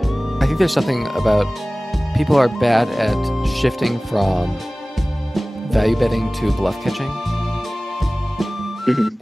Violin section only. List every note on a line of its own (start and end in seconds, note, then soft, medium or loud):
0.03 3.04 G3 medium
0.03 3.03 D#5 medium
0.03 3.04 A#5 medium
3.06 5.69 D4 medium
3.06 5.69 C5 medium
3.06 5.69 G5 medium
5.74 9.10 F4 medium
5.74 9.10 D5 medium
5.74 9.10 A5 medium